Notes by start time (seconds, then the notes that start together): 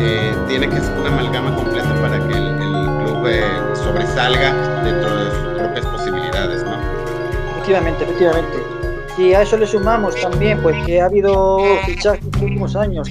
Already playing: B2 F#4 A#4
0.04 C#5 F#6
0.17 D#4 F#5 C#6
0.31 A#4 C#5
0.45 A#4
0.58 F4 C#5
0.72 F5 F#6
0.85 A#4
0.98 A#5 C#6
1.12 F#4 F5 F6
1.25 C#5 A#5
1.39 D#5
1.52 F4 F5
1.66 C#5 F#6
1.80 D#4 F#5 C#6
1.93 A#4 C#5
2.07 A#4
2.20 F4 C#5
2.33 F5 F#6
2.47 A#4
2.60 A#5 C#6
2.74 F#4 F5 F6
2.87 B2 F#4 C5 G#5
3.01 D#5
3.15 F4 F5
3.28 C5 G#6
3.41 D#4 F#5 D#6
3.55 G#4 C5
3.69 G#4
3.82 F4 C5
3.96 F5 G#6
4.09 G#4
4.23 G#5 D#6
4.36 F#4 F5 F#6
4.50 C5 G#5
4.64 D#5
4.77 F4 F5
4.90 C5 G#6
5.04 D#4 F#5 D#6
5.18 G#4 C5
5.31 G#4
5.44 F4 C5
5.58 F5 G#6
5.72 G#4
5.85 G#5 D#6
5.99 F#4 F5 F#6
6.12 B2 F4 C#5 G#5
6.26 C#5
6.39 F4 D#5
6.53 A#4 G#6
6.66 D#4 F5 C#6
6.79 A#4
6.94 G#4
7.07 F4 A#4
7.20 D#5 G#6
7.34 G#4
7.47 G#5 C#6
7.61 G#4 D#5 F6
7.74 C#5 G#5
7.88 C#5
8.01 F4 D#5
8.15 A#4 G#6
8.28 D#4 F5 C#6
8.42 A#4
8.56 G#4
8.69 F4 A#4
8.83 D#5 G#6
8.97 G#4
9.10 G#5 C#6
9.23 G#4 D#5 F6
9.37 B2 D#4 A#4 C#5 A#5
9.51 C#5
9.64 F#4 D#5
9.77 B4 F#6
9.91 D#4 F#5 B5
10.04 B4
10.18 A#4
10.31 F#4 B4
10.45 D#5 F#6
10.59 A#4
10.72 A#5 B5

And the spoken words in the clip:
tiene que ser una amalgama completa para que el, club sobresalga dentro de sus propias posibilidades, ¿no? Efectivamente, efectivamente. Si a eso le sumamos también, pues que ha habido fichajes en los últimos años